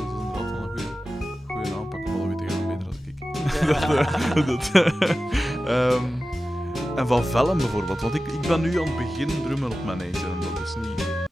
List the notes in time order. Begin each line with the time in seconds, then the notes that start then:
Already playing: B1 F#4
0.20 open hi-hat
0.33 F#1 F#3 A#3 F4 G#4, kick, open hi-hat
0.37 A#4
0.76 G1, snare, closed hi-hat
1.05 F#3 A#3 F4 G#4, open hi-hat
1.21 C#2 G#4, kick, open hi-hat
1.50 F#4
1.64 snare, closed hi-hat
1.94 E4
2.05 F#2 F#3 A#3 E4 G#4, kick, open hi-hat
2.47 F#3 A#3 E4 G#4, snare, closed hi-hat
2.92 C#2, kick, open hi-hat
3.22 F#4
3.34 snare, closed hi-hat
3.61 D#2, open hi-hat
3.76 F2 F3 A#3 D#4 G#4 A#4, kick, open hi-hat
4.19 F3 A#3 D#4 G#4, snare, closed hi-hat
4.47 F2 G4, open hi-hat
4.62 G#2, kick, open hi-hat
5.06 F4, snare, closed hi-hat
5.33 G#2 G#4, kick, ride
5.46 C2 F#3 A#3 D#4
5.90 F#4, snare, closed hi-hat
6.21 F4
6.32 F2, kick, open hi-hat
6.72 C2 D#3 A3 C#4, snare, closed hi-hat
6.77 A4
7.15 A#1 F3 G#3 C#4, kick, ride
7.20 G#4
7.45 ride
7.59 C2 A#4, kick, snare, hi-hat pedal, ride
7.88 ride
8.01 C#2 G#4, kick, ride
8.29 ride
8.43 D#2 F3 G#3 C#4 F4, kick, snare, hi-hat pedal, ride
8.72 E4, ride
8.85 E2 E3 G#3 D4 F#4, kick, ride
9.13 E2, ride
9.28 C#2, kick, snare, hi-hat pedal, ride
9.57 ride
9.70 D2 E3 G#3 D4 F#4, kick, ride
10.00 ride
10.13 E2 G#4, kick, snare, hi-hat pedal, ride
10.42 snare, ride
10.56 D#2 A#4, kick, ride
10.84 ride
10.98 F2 C#5, kick, snare, hi-hat pedal, ride